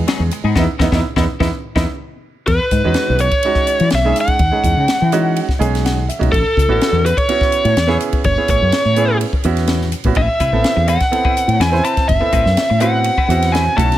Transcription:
Already playing: G#3 B3 D#4 G#4
0.08 F#3 B3 D#4 G#4, snare, ride
0.19 E2
0.31 muted clean electric guitar stroke, hi-hat pedal, ride
0.44 G#2 B3 D#4 G#4
0.55 E2 B3 D#4 E4, kick, snare
0.79 E2 B3 D#4 E4, kick, snare
0.92 E2 B3 D#4 E4, kick, snare
1.16 E2 B3 D#4 E4, kick, snare
1.40 E2 B3 D#4 E4, kick, snare
1.75 E2 B3 D#4 E4, kick, snare
2.47 E2 B4, kick, ride
2.71 G#2, kick, hi-hat pedal, ride
2.84 E2 G#3 C#4 D#4 F#4
2.94 snare, ride
3.09 B1
3.19 C#5, hi-hat pedal, ride
3.31 kick, ride
3.43 G#3 C#4 D#4 F#4, ride
3.55 kick, snare
3.67 hi-hat pedal, ride
3.80 E3, ride
3.90 B1, snare, ride
3.95 E5
4.05 G#3 C#4 D#4 G#4
4.16 snare, hi-hat pedal, ride
4.21 F#5
4.28 kick, ride
4.39 D#2, kick, ride
4.51 G#3 C#4 D#4 G#4
4.64 E2, kick, hi-hat pedal, ride
4.76 C#3
4.88 snare, ride
5.01 E3
5.12 G#3 C#4 D#4 F#4, hi-hat pedal, ride
5.36 ride
5.49 muted fretless electric bass stroke, kick, snare
5.59 B1 G#3 C#4 D#4 G#4, hi-hat pedal, ride
5.75 snare, ride
5.84 F#5, snare, ride
6.09 E5, hi-hat pedal, ride
6.19 B1 G#3 C#4 D#4 F#4, kick, ride
6.32 A1 A4, kick, ride
6.57 C#2, kick, hi-hat pedal, ride
6.68 A1 B3 C#4 E4 F#4
6.81 snare, ride
6.92 E2
7.06 B4, hi-hat pedal, ride
7.17 C#5, kick, ride
7.28 B3 C#4 E4 F#4, ride
7.41 kick, snare
7.52 hi-hat pedal, ride
7.65 A2, ride
7.76 E2, snare, ride
7.87 B3 C#4 E4 G#4, snare
8.00 hi-hat pedal, ride
8.13 kick, ride
8.24 F#1 C#5, kick, ride
8.37 B3 C#4 E4 G#4
8.48 A1 C#5, kick, hi-hat pedal, ride
8.62 F#2
8.72 snare, ride
8.85 A2
8.96 B3 C#4 E4 G#4, hi-hat pedal, ride
9.21 ride
9.33 muted fretless electric bass stroke, kick
9.44 E2 B3 C#4 E4 F#4, hi-hat pedal, ride
9.57 snare, ride
9.68 snare, ride
9.81 snare
9.92 hi-hat pedal, ride
10.04 A1 B3 C#4 E4 F#4, kick, ride
10.15 A1 C4 E4 B4 E5, kick, ride
10.40 C2 C4 E4 B4, kick, hi-hat pedal, ride
10.52 A1 B3 C4 E4 A4, muted clean electric guitar stroke
10.64 snare, ride
10.76 E2, muted clean electric guitar stroke
10.88 C4 E4 B4 F#5, hi-hat pedal, ride
11.00 muted clean electric guitar stroke, kick, snare, ride
11.11 B3 C4 E4 A4, muted clean electric guitar stroke, ride
11.25 C4 E4 B4, kick
11.36 muted clean electric guitar stroke, hi-hat pedal, ride
11.48 A2, ride
11.59 E2 C4 E4 B4 G#5, snare, ride
11.72 C4 E4 B4 C5, muted clean electric guitar stroke, snare
11.84 C4 E4 B4 A5, hi-hat pedal, ride
11.97 muted clean electric guitar stroke, kick, snare, ride
12.08 F#1 E5, kick, ride
12.20 B3 C4 E4 A4, muted clean electric guitar stroke
12.33 A1 C4 E4 B4, kick, hi-hat pedal, ride
12.45 F#2, muted clean electric guitar stroke, snare
12.57 snare, ride
12.70 A2, muted clean electric guitar stroke
12.80 B3 C4 E4 F#4 B4 F#5, hi-hat pedal, ride
12.93 muted clean electric guitar stroke
13.04 muted clean electric guitar stroke, ride
13.17 C4 E4 B4, muted fretless electric bass stroke, kick
13.28 E2 B3 C4 E4 F#4, hi-hat pedal, ride
13.42 snare, ride
13.52 C4 E4 B4 G#5, snare, ride
13.65 muted clean electric guitar stroke
13.76 B1 F#3 A3 C#4 E4 F#4 A4 A5, kick, hi-hat pedal, ride
13.90 muted clean electric guitar stroke, snare, ride

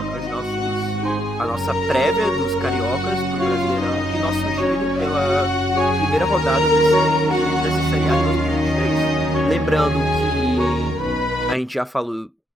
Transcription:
Already playing: G#1 G#2 C4 D#4 D#5
0.25 F#4 F#5
1.03 D#4 G#4 C5 G#5
1.44 F#1 F#2 F#3 C#4 A#4 A#5
2.22 F#4 C#5
2.62 F#4 F#5
3.40 F4 F#4 C#5 F5
3.78 D#4 D#5
4.58 C#4 F#4 C#5
4.99 F#4 F#5
5.77 F#4 G#4 C#5 G#5
6.16 D#2 D#3 F#3 C#4 A#4 A#5
6.92 F#4 C#5
7.31 F#4 F#5
8.09 F4 F#4 C#5 F5
8.48 D#4 D#5
9.34 C#4 F#4 C#5
9.77 G#4 G#5
10.57 F#4 A#4 C#5 A#5
10.61 A#5
10.97 B1 B2 B3 D#4 B4 B5

